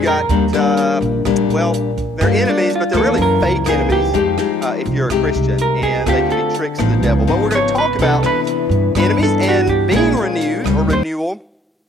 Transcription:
Already playing: F2 A#2 G#3 C4 D4
0.05 A#4, closed hi-hat
0.29 D#2 D#3 G3 A#3 D4, kick, closed hi-hat
0.53 G3 A#3 D4, cross-stick, closed hi-hat
0.77 closed hi-hat
1.01 A#1, closed hi-hat
1.25 A#1 A#2 G3 A#3 D4, kick, cross-stick, closed hi-hat
1.49 A#1, closed hi-hat
1.74 closed hi-hat
1.98 kick, closed hi-hat
2.21 G2 G3 A#3 F4 A4, kick, cross-stick, closed hi-hat
2.45 closed hi-hat
2.49 D4
2.70 closed hi-hat
2.76 F4
2.93 D2 E3 A#3 D#4 A4, cross-stick, closed hi-hat
3.17 F#2, kick, closed hi-hat
3.22 A#4
3.40 C#2, closed hi-hat
3.65 E3 A#3 D#4 G#4, cross-stick, closed hi-hat
3.90 G4, kick, closed hi-hat
4.13 F2 F3 G#3 D#4 G4, kick, closed hi-hat
4.38 G#3 D#4 G4, cross-stick, closed hi-hat
4.62 closed hi-hat
4.86 C2, closed hi-hat
5.09 C2 C3 G#3 D#4 G4, kick, cross-stick, closed hi-hat
5.34 C2, closed hi-hat
5.58 A#4, closed hi-hat
5.82 G#4, kick, closed hi-hat
6.06 D2 D3 A3 C4 F4 G4, kick, cross-stick, closed hi-hat
6.30 A4, closed hi-hat
6.55 closed hi-hat
6.78 A1 F3 B3 D#4, cross-stick, closed hi-hat
7.02 C#2 C#3, kick, closed hi-hat
7.25 G#1 F3 B3 D#4, closed hi-hat
7.51 F3 B3 D#4, cross-stick, closed hi-hat
7.55 C#5
7.75 B4, closed hi-hat
7.99 C2 C3 E3 B3 D4 A4, kick, closed hi-hat
8.23 E3 B3 D4 B4, cross-stick, closed hi-hat
8.47 closed hi-hat
8.69 G2, closed hi-hat
8.95 G2 E3 B3 D4, kick, cross-stick, closed hi-hat
9.00 B4
9.18 G2, closed hi-hat
9.23 A4
9.43 closed hi-hat
9.48 F#4
9.67 G4, kick, closed hi-hat
9.91 A#1 A#2 G#3 C#4 F4, kick, cross-stick, closed hi-hat
9.96 G#4
10.17 closed hi-hat
10.41 closed hi-hat
10.64 C#2 G3 C#4, cross-stick, closed hi-hat
10.88 D#2 D#3, kick, closed hi-hat
10.93 C5

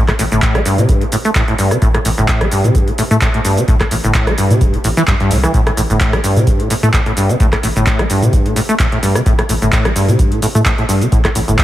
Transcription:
Already playing: A1
0.08 A2, kick, cross-stick, clap, closed hi-hat
0.19 A1 A2, open hi-hat, shaker
0.32 G1 A2, closed hi-hat, shaker
0.42 A2, kick, clap, closed hi-hat, shaker
0.55 A1 A3, cross-stick, closed hi-hat
0.66 G2, open hi-hat, shaker
0.78 A2 C3, closed hi-hat, shaker
0.89 G2, kick, closed hi-hat, shaker
1.01 A2, closed hi-hat
1.12 A2, open hi-hat, shaker
1.25 A3, closed hi-hat, shaker
1.35 A2, kick, clap, closed hi-hat, shaker
1.48 A2, closed hi-hat
1.59 G2, open hi-hat, shaker
1.71 C3, cross-stick, closed hi-hat, shaker
1.82 A1 A2, kick, closed hi-hat, shaker
1.94 A2, cross-stick, closed hi-hat
2.05 A1 A2, open hi-hat, shaker
2.18 G1 A2, closed hi-hat, shaker
2.28 kick, clap, closed hi-hat, shaker
2.41 A1 A3, cross-stick, closed hi-hat
2.52 G2, open hi-hat, shaker
2.64 A2 C3, closed hi-hat, shaker
2.75 G2, kick, closed hi-hat, shaker
2.88 A2, closed hi-hat
2.98 A2, open hi-hat, shaker
3.11 A2 A3, closed hi-hat, shaker
3.21 A2, kick, clap, closed hi-hat, shaker
3.34 A2, closed hi-hat
3.45 G2, open hi-hat, shaker
3.57 C3, closed hi-hat, shaker
3.68 A1 A2, kick, closed hi-hat, shaker
3.81 A2, kick, cross-stick, clap, closed hi-hat
3.91 A1 A2, open hi-hat, shaker
4.04 G1 A2, closed hi-hat, shaker
4.14 kick, clap, closed hi-hat, shaker
4.27 A1 A3, cross-stick, closed hi-hat
4.38 G2, open hi-hat, shaker
4.50 A2 C3, closed hi-hat, shaker
4.61 E1 G2, kick, closed hi-hat, shaker
4.74 A2, closed hi-hat
4.84 A1 A2, open hi-hat, shaker
4.97 E3, closed hi-hat, shaker
5.08 G2, kick, clap, closed hi-hat, shaker
5.20 G2, closed hi-hat
5.31 C2 A2, open hi-hat, shaker
5.43 E3, cross-stick, closed hi-hat, shaker
5.54 A1 A2, kick, closed hi-hat, shaker
5.67 A2, cross-stick, closed hi-hat
5.77 A1 A2, open hi-hat, shaker
5.90 G1 A2, closed hi-hat, shaker
6.01 kick, clap, closed hi-hat, shaker
6.13 A1 A3, cross-stick, closed hi-hat
6.24 G2, open hi-hat, shaker
6.36 A2 C3, closed hi-hat, shaker
6.47 G2, kick, closed hi-hat, shaker
6.60 A2, closed hi-hat
6.70 A2, open hi-hat, shaker
6.83 A2 A3, closed hi-hat, shaker
6.94 A2, kick, clap, closed hi-hat, shaker
7.06 A2, closed hi-hat
7.17 G2, open hi-hat, shaker
7.29 C3, closed hi-hat, shaker
7.40 A1 A2, kick, closed hi-hat, shaker
7.53 A2, kick, cross-stick, clap, closed hi-hat
7.63 A1 A2, open hi-hat, shaker
7.76 G1 A2, closed hi-hat, shaker
7.87 kick, clap, closed hi-hat, shaker
7.99 A1 A3, cross-stick, closed hi-hat
8.10 G2, open hi-hat, shaker
8.22 A2 C3, closed hi-hat, shaker
8.33 G2, kick, closed hi-hat, shaker
8.46 A2, closed hi-hat
8.56 A2, open hi-hat, shaker
8.69 A3, closed hi-hat, shaker
8.79 A2, kick, clap, closed hi-hat, shaker
8.92 A2, closed hi-hat
9.03 G2, open hi-hat, shaker
9.15 C3, cross-stick, closed hi-hat, shaker
9.26 A1 A2, kick, closed hi-hat, shaker
9.39 A2, cross-stick, closed hi-hat
9.49 A1 A2, open hi-hat, shaker
9.62 G1 A2, closed hi-hat, shaker
9.72 A2, kick, clap, closed hi-hat, shaker
9.85 A1 A3, cross-stick, closed hi-hat
9.96 G2, open hi-hat, shaker
10.08 A2 C3, closed hi-hat, shaker
10.19 G2, kick, closed hi-hat, shaker
10.32 A2, closed hi-hat
10.42 A2, open hi-hat, shaker
10.55 A2 A3, closed hi-hat, shaker
10.66 A2, kick, clap, closed hi-hat, shaker
10.78 A2, closed hi-hat
10.89 G2, open hi-hat, shaker
11.01 C3, closed hi-hat, shaker
11.12 A1 A2, kick, closed hi-hat, shaker
11.25 A2, kick, cross-stick, clap, closed hi-hat
11.35 A1 A2, open hi-hat, shaker
11.48 G1 A2, closed hi-hat, shaker
11.59 A2, kick, clap, closed hi-hat, shaker

